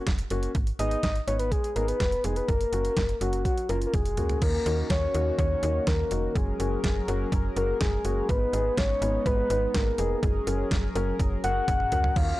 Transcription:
0.07 fm bass F1, kick, snare, closed hi-hat
0.19 closed hi-hat
0.30 fm bass F#1, grand piano A#3 C#4 F#4, closed hi-hat
0.43 closed hi-hat
0.55 fm bass G#1, kick, closed hi-hat
0.67 closed hi-hat
0.79 fm bass G#1, grand piano B3 D#4 G#4, soft synth lead D#5, closed hi-hat
0.91 closed hi-hat
1.03 fm bass G#1, soft synth lead D#5, kick, snare, closed hi-hat
1.15 closed hi-hat
1.27 fm bass G#1, grand piano B3 D#4 B4, soft synth lead C#5, closed hi-hat
1.39 soft synth lead B4, closed hi-hat
1.51 soft synth lead G#4, kick, closed hi-hat
1.64 closed hi-hat
1.76 fm bass G#1, grand piano B3 D#4 G#4, soft synth lead A#4, closed hi-hat
1.87 soft synth lead B4, closed hi-hat
2.00 fm bass F1, kick, snare, closed hi-hat
2.12 closed hi-hat
2.24 fm bass F1, grand piano B3 D#4 G#4, soft synth lead G#4, closed hi-hat
2.36 soft synth lead B4, closed hi-hat
2.48 fm bass F#1, soft synth lead A#4, kick, closed hi-hat
2.61 closed hi-hat
2.73 fm bass F#1, grand piano A#3 C#4 F#4, closed hi-hat
2.85 closed hi-hat
2.97 fm bass F#1, kick, snare, closed hi-hat
3.09 closed hi-hat
3.21 fm bass F#1, grand piano A#3 C#4 F#4, soft synth lead F#4, closed hi-hat
3.33 closed hi-hat
3.45 soft synth lead F#4, kick, closed hi-hat
3.58 closed hi-hat
3.69 fm bass F#1, grand piano A#3 C#4 F4, soft synth lead A#4, closed hi-hat
3.82 closed hi-hat
3.86 soft synth lead A#4
3.94 fm bass F1, soft synth lead G#4, kick, closed hi-hat, high tom
4.05 closed hi-hat
4.17 fm bass C#2, grand piano A#3 C#4 F#4, closed hi-hat, mid tom
4.29 closed hi-hat, floor tom
4.42 fm bass D#2, analog synth pad D#3 A#3 C#4 F#4, soft synth lead A#4, kick, closed hi-hat, crash
4.66 fm bass D#2, grand piano A#3 D#4 F#4, closed hi-hat
4.90 fm bass D#2, soft synth lead C#5, kick, snare, closed hi-hat
5.14 fm bass D#2, grand piano A#3 D#4 F#4, closed hi-hat
5.39 fm bass D#2, soft synth lead C#5, kick, closed hi-hat
5.63 fm bass D#2, grand piano A#3 D#4 F#4, closed hi-hat
5.87 fm bass D#2, soft synth lead A#4, kick, snare, closed hi-hat
6.11 fm bass F1, grand piano A#3 D#4 F#4, closed hi-hat
6.35 fm bass F#1, analog synth pad F#3 C#4 G#4 A#4, soft synth lead G#4, kick, closed hi-hat
6.60 fm bass F#1, grand piano A#3 C#4 F#4, closed hi-hat
6.84 fm bass F#1, kick, snare, closed hi-hat
7.08 fm bass F#1, grand piano A#3 C#4 F#4, closed hi-hat
7.32 fm bass F#1, kick, closed hi-hat
7.56 fm bass F#1, grand piano A#3 C#4 F#4, soft synth lead A#4, closed hi-hat
7.81 fm bass F#1, soft synth lead G#4, kick, snare, closed hi-hat
8.05 fm bass F#1, grand piano A#3 C#4 F#4, closed hi-hat
8.29 fm bass G#1, analog synth pad G#3 B3 D#4, soft synth lead B4, kick, closed hi-hat
8.53 fm bass G#1, grand piano B3 D#4 G#4, closed hi-hat
8.77 fm bass G#1, soft synth lead C#5, kick, snare, closed hi-hat
9.02 fm bass G#1, grand piano B3 D#4 B4, closed hi-hat
9.26 fm bass G#1, soft synth lead B4, kick, closed hi-hat
9.50 fm bass G#1, grand piano B3 D#4 B4, closed hi-hat
9.74 fm bass G#1, soft synth lead A#4, kick, snare, closed hi-hat
9.98 fm bass F1, grand piano B3 D#4 G#4, closed hi-hat
10.23 fm bass F#1, analog synth pad F#3 C#4 G#4 A#4, soft synth lead G#4, kick, closed hi-hat
10.47 fm bass F#1, grand piano C#4 F#4 A#4, closed hi-hat
10.71 fm bass F#1, kick, snare, closed hi-hat
10.95 fm bass F#1, grand piano C#4 F#4 A#4, closed hi-hat
11.20 fm bass F#1, kick, closed hi-hat
11.44 fm bass F#1, grand piano C#4 F#4 A#4, soft synth lead F#5, closed hi-hat
11.68 fm bass F#1, soft synth lead F#5, kick, closed hi-hat, high tom
11.80 mid tom
11.92 fm bass C#2, grand piano C#4 F#4 A#4, closed hi-hat, mid tom
12.04 floor tom
12.16 fm bass D#2, analog synth pad D#3 A#3 F#4, soft synth lead F5, kick, crash

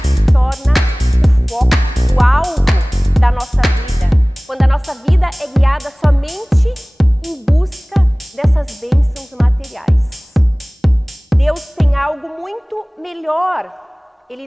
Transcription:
0.04 analog synth bass C#2, open hi-hat
0.17 analog synth bass G#1, closed hi-hat
0.28 kick, closed hi-hat
0.41 analog synth bass B1
0.52 open hi-hat
0.65 analog synth bass B1, closed hi-hat
0.76 kick, clap, closed hi-hat
0.89 closed hi-hat
1.00 analog synth bass B1, open hi-hat
1.13 analog synth bass B1, closed hi-hat
1.24 kick, closed hi-hat
1.37 analog synth bass B1
1.48 open hi-hat
1.61 analog synth bass B1, closed hi-hat
1.72 kick, clap, closed hi-hat
1.96 analog synth bass B1, open hi-hat
2.09 analog synth bass F#1, closed hi-hat
2.20 kick, closed hi-hat
2.33 analog synth bass F#1
2.44 open hi-hat
2.57 analog synth bass F#1, closed hi-hat
2.68 kick, clap, closed hi-hat
2.81 closed hi-hat
2.92 analog synth bass F#1, open hi-hat
3.05 analog synth bass F#1, closed hi-hat
3.16 kick, closed hi-hat
3.29 analog synth bass F#1
3.40 open hi-hat
3.53 analog synth bass F#1, closed hi-hat
3.64 kick, clap, closed hi-hat
3.77 closed hi-hat
3.88 analog synth bass E1, open hi-hat
4.01 analog synth bass F#1, closed hi-hat
4.12 kick
4.36 open hi-hat
4.60 kick
4.84 open hi-hat
5.08 kick
5.32 open hi-hat
5.56 kick
5.80 open hi-hat
6.04 kick
6.28 open hi-hat
6.52 kick
6.76 open hi-hat
7.00 kick
7.24 open hi-hat
7.48 kick
7.72 open hi-hat
7.96 kick
8.20 open hi-hat
8.44 kick
8.68 open hi-hat
8.92 kick
9.16 open hi-hat
9.40 kick
9.64 open hi-hat
9.88 kick
10.12 open hi-hat
10.36 kick
10.60 open hi-hat
10.84 kick
11.08 open hi-hat
11.32 kick
11.56 open hi-hat
11.80 kick

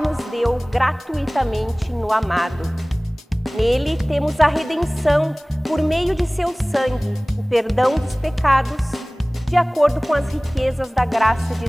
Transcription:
0.04 fingered electric bass E1, kick, closed hi-hat
0.19 snare
0.46 fingered electric bass F1, kick, closed hi-hat
0.60 closed hi-hat
0.73 fingered electric bass F2, kick, closed hi-hat
1.00 closed hi-hat
1.13 fingered electric bass F1, closed hi-hat
1.27 snare
1.40 fingered electric bass G1, closed hi-hat
1.54 fingered electric bass E1, closed hi-hat
1.67 fingered electric bass D#1, closed hi-hat
1.82 fingered electric bass E1, kick, closed hi-hat
2.09 snare, closed hi-hat
2.23 fingered electric bass E2, kick, closed hi-hat
2.37 snare
2.50 fingered electric bass E1
2.64 fingered electric bass E2, closed hi-hat
2.78 snare, closed hi-hat
2.91 fingered electric bass A1, kick, closed hi-hat
3.05 closed hi-hat
3.18 closed hi-hat
3.31 fingered electric bass A1, kick, closed hi-hat
3.46 snare
3.59 fingered electric bass G1, kick, closed hi-hat
3.72 fingered electric bass C2, closed hi-hat
3.86 fingered electric bass C#2, snare, closed hi-hat
3.99 fingered electric bass D2, kick, closed hi-hat
4.28 snare, closed hi-hat
4.41 fingered electric bass C2, kick, closed hi-hat
4.56 snare
4.69 closed hi-hat
4.82 fingered electric bass D2, kick, closed hi-hat
4.96 snare, closed hi-hat
5.10 fingered electric bass D3, kick, closed hi-hat
5.24 closed hi-hat
5.37 closed hi-hat
5.50 fingered electric bass D2, closed hi-hat
5.65 snare
5.76 fingered electric bass E2, closed hi-hat
5.90 fingered electric bass F#1, closed hi-hat
6.05 fingered electric bass G1, closed hi-hat
6.19 fingered electric bass G#1, kick, closed hi-hat
6.46 snare, closed hi-hat
6.60 fingered electric bass G#2, kick, closed hi-hat
6.74 snare
6.87 fingered electric bass G#1
7.01 fingered electric bass G#2, closed hi-hat
7.16 closed hi-hat
7.28 fingered electric bass G#2, kick, closed hi-hat
7.56 closed hi-hat
7.69 fingered electric bass G#2, kick, closed hi-hat
7.83 snare
7.96 fingered electric bass F#2, kick, closed hi-hat
8.10 fingered electric bass G#1, closed hi-hat
8.24 fingered electric bass A1, closed hi-hat
8.38 fingered electric bass A#1, kick, closed hi-hat
8.51 closed hi-hat
8.65 snare, closed hi-hat
8.79 fingered electric bass A1, kick, closed hi-hat
8.93 snare
9.06 closed hi-hat
9.20 fingered electric bass A#1, kick, closed hi-hat
9.34 snare, closed hi-hat
9.48 fingered electric bass A#2, kick, closed hi-hat
9.75 closed hi-hat
9.87 fingered electric bass A#1, closed hi-hat
10.03 snare
10.15 fingered electric bass C2, closed hi-hat
10.29 fingered electric bass E1, closed hi-hat
10.42 fingered electric bass D#1, snare, closed hi-hat
10.57 fingered electric bass E1, kick, closed hi-hat
10.70 closed hi-hat
10.84 closed hi-hat
10.98 fingered electric bass E2, kick, closed hi-hat
11.12 snare
11.25 fingered electric bass E1, closed hi-hat
11.39 fingered electric bass E2, open hi-hat
11.53 snare, closed hi-hat

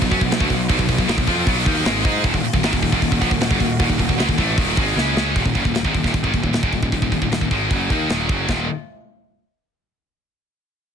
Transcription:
Already playing: string section F#3 B3 F4
0.01 picked electric bass B1, distorted electric guitar B2 F#3, kick
0.10 picked electric bass F#2, distorted electric guitar F#3 C#4, kick, open hi-hat
0.20 picked electric bass B1, distorted electric guitar B2 F#3, kick
0.30 picked electric bass B1, distorted electric guitar B2 F#3, snare, open hi-hat
0.39 picked electric bass D2, distorted electric guitar D3 A3, kick
0.49 picked electric bass B1, distorted electric guitar B2 F#3, kick, open hi-hat
0.68 picked electric bass B1, distorted electric guitar B2 F#3, kick, open hi-hat
0.78 picked electric bass B1, distorted electric guitar B2 F#3, kick
0.88 picked electric bass B1, distorted electric guitar B2 F#3, kick, open hi-hat
0.98 picked electric bass B1, distorted electric guitar B2 F#3, kick
1.07 picked electric bass G#1, distorted electric guitar G#2 D#3, snare, open hi-hat
1.17 picked electric bass B1, distorted electric guitar B2 F#3, kick
1.27 picked electric bass F2, distorted electric guitar F3 C4 F4, kick, open hi-hat
1.46 picked electric bass B1, distorted electric guitar B2 F#3 B3, kick, open hi-hat
1.65 picked electric bass D#2, distorted electric guitar D#3 A#3 D#4, kick, open hi-hat
1.85 picked electric bass G#1, distorted electric guitar G#2 D#3 G#3, snare, open hi-hat
2.05 picked electric bass G#2, distorted electric guitar G#3 D#4 G#4, kick, open hi-hat
2.24 picked electric bass D#1, distorted electric guitar D#2 A#2, string section D#3 A#3 F#4, kick, open hi-hat
2.34 picked electric bass D#1, distorted electric guitar D#2 A#2, kick
2.43 muted picked electric bass stroke, muted distorted electric guitar stroke, open hi-hat
2.54 picked electric bass D#1, distorted electric guitar D#2 A#2, kick
2.62 picked electric bass G#1, distorted electric guitar G#2 D#3, snare, open hi-hat
2.73 picked electric bass D#1, distorted electric guitar D#2 A#2, kick
2.82 picked electric bass D#1, distorted electric guitar D#2 A#2, kick, open hi-hat
2.92 picked electric bass D#1, distorted electric guitar D#2 A#2, kick
3.02 picked electric bass D#1, distorted electric guitar D#2 A#2, kick, open hi-hat
3.12 picked electric bass D#1, distorted electric guitar D#2 A#2, kick
3.21 picked electric bass A#1, distorted electric guitar A#2 F3, kick, open hi-hat
3.31 picked electric bass D#1, distorted electric guitar D#2 A#2, kick
3.39 picked electric bass D#1, distorted electric guitar D#2 A#2, snare, open hi-hat
3.51 picked electric bass F#1, distorted electric guitar F#2 C#3, kick
3.60 picked electric bass D#1, distorted electric guitar D#2 A#2, kick, open hi-hat
3.79 picked electric bass D#1, distorted electric guitar D#2 A#2, kick, open hi-hat
3.89 picked electric bass D#1, distorted electric guitar D#2 A#2, kick
3.99 picked electric bass D#1, distorted electric guitar D#2 A#2, kick, open hi-hat
4.09 picked electric bass D#1, distorted electric guitar D#2 A#2, kick
4.18 picked electric bass C#2, distorted electric guitar C#3 G#3, snare, open hi-hat
4.29 picked electric bass D#1, distorted electric guitar D#2 A#2, kick
4.38 picked electric bass A1, distorted electric guitar A2 E3 A3, kick, open hi-hat
4.57 picked electric bass D#1, distorted electric guitar D#2 A#2 D#3, kick, open hi-hat
4.77 picked electric bass G#1, distorted electric guitar G#2 D#3 G#3, kick, open hi-hat
4.96 picked electric bass C#2, distorted electric guitar C#3 G#3 C#4, snare
5.16 picked electric bass C#2, distorted electric guitar C#3 G#3 C#4, snare
5.36 picked electric bass D#1, distorted electric guitar D#2 A#2, kick, open hi-hat
5.45 picked electric bass D#1, distorted electric guitar D#2 A#2, kick
5.55 picked electric bass F#1, distorted electric guitar F#2 C#3, kick, open hi-hat
5.65 picked electric bass D#1, distorted electric guitar D#2 A#2, kick
5.75 picked electric bass D#1, distorted electric guitar D#2 A#2, snare, open hi-hat
5.84 picked electric bass G#1, distorted electric guitar G#2 D#3, kick
5.95 picked electric bass D#1, distorted electric guitar D#2 A#2, kick, open hi-hat
6.04 picked electric bass D#1, distorted electric guitar D#2 A#2, kick, snare
6.14 picked electric bass D#1, distorted electric guitar D#2 A#2, kick, open hi-hat
6.24 picked electric bass G#1, distorted electric guitar G#2 D#3, kick
6.34 picked electric bass D#1, distorted electric guitar D#2 A#2, kick, open hi-hat
6.43 picked electric bass D#1, distorted electric guitar D#2 A#2, kick
6.53 picked electric bass D#1, distorted electric guitar D#2 A#2, snare, open hi-hat
6.63 picked electric bass D#1, distorted electric guitar D#2 A#2, kick
6.73 picked electric bass D#1, distorted electric guitar D#2 A#2, kick, open hi-hat
6.82 picked electric bass D#1, distorted electric guitar D#2 A#2, kick
6.92 picked electric bass D#1, distorted electric guitar D#2 A#2, kick, open hi-hat
7.02 picked electric bass D#1, distorted electric guitar D#2 A#2, kick
7.11 picked electric bass D#1, distorted electric guitar D#2 A#2, kick, open hi-hat
7.22 picked electric bass D#1, distorted electric guitar D#2 A#2, kick
7.30 picked electric bass D#1, distorted electric guitar D#2 A#2, snare, open hi-hat
7.41 picked electric bass D#1, distorted electric guitar D#2 A#2, kick
7.51 picked electric bass G#1, distorted electric guitar G#2 D#3 G#3, kick, open hi-hat
7.70 picked electric bass F#1, distorted electric guitar F#2 C#3 F#3, kick, open hi-hat
7.90 picked electric bass D#2, distorted electric guitar D#3 A#3 D#4, kick, open hi-hat
8.09 picked electric bass D#1, distorted electric guitar D#2 A#2 D#3, snare, open hi-hat
8.29 picked electric bass F#1, distorted electric guitar F#2 C#3 F#3, kick, open hi-hat
8.48 picked electric bass D#1, distorted electric guitar D#2 A#2 D#3, kick, snare, crash

